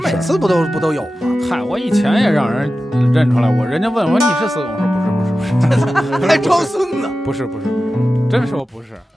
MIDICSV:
0, 0, Header, 1, 3, 480
1, 0, Start_track
1, 0, Tempo, 715990
1, 36, Time_signature, 4, 2, 24, 8
1, 5763, End_track
2, 0, Start_track
2, 0, Title_t, "Steel-string acoustic guitar"
2, 0, Program_c, 0, 25
2, 32, Note_on_c, 0, 52, 50
2, 320, Note_on_c, 0, 66, 41
2, 507, Note_off_c, 0, 52, 0
2, 812, Note_on_c, 0, 59, 36
2, 1279, Note_on_c, 0, 56, 44
2, 1477, Note_on_c, 0, 50, 43
2, 1757, Note_off_c, 0, 50, 0
2, 1759, Note_on_c, 0, 49, 43
2, 1931, Note_off_c, 0, 56, 0
2, 1932, Note_off_c, 0, 66, 0
2, 1954, Note_off_c, 0, 49, 0
2, 1956, Note_on_c, 0, 47, 54
2, 2252, Note_on_c, 0, 66, 41
2, 2430, Note_off_c, 0, 47, 0
2, 2715, Note_off_c, 0, 59, 0
2, 2723, Note_on_c, 0, 59, 42
2, 2816, Note_off_c, 0, 59, 0
2, 2816, Note_on_c, 0, 62, 34
2, 3203, Note_on_c, 0, 54, 46
2, 3386, Note_on_c, 0, 45, 40
2, 3680, Note_off_c, 0, 45, 0
2, 3683, Note_on_c, 0, 47, 45
2, 3858, Note_off_c, 0, 66, 0
2, 3865, Note_on_c, 0, 49, 56
2, 3875, Note_off_c, 0, 62, 0
2, 3876, Note_off_c, 0, 47, 0
2, 3877, Note_off_c, 0, 54, 0
2, 4165, Note_on_c, 0, 67, 41
2, 4344, Note_off_c, 0, 49, 0
2, 4641, Note_on_c, 0, 61, 45
2, 5124, Note_on_c, 0, 57, 46
2, 5319, Note_on_c, 0, 47, 39
2, 5607, Note_off_c, 0, 47, 0
2, 5610, Note_on_c, 0, 49, 45
2, 5763, Note_off_c, 0, 49, 0
2, 5763, Note_off_c, 0, 57, 0
2, 5763, Note_off_c, 0, 61, 0
2, 5763, Note_off_c, 0, 67, 0
2, 5763, End_track
3, 0, Start_track
3, 0, Title_t, "Muted steel-string acoustic guitar strokes"
3, 509, Note_on_c, 9, 29, 46
3, 576, Note_off_c, 9, 29, 0
3, 2438, Note_on_c, 9, 29, 47
3, 2505, Note_off_c, 9, 29, 0
3, 4352, Note_on_c, 9, 29, 51
3, 4419, Note_off_c, 9, 29, 0
3, 5763, End_track
0, 0, End_of_file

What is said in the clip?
每次不都不都有吗？嗨，我以前也让人认出来我，人家问我你是死狗，我说不是不是不是还装孙子，不是不是不是，真说不是。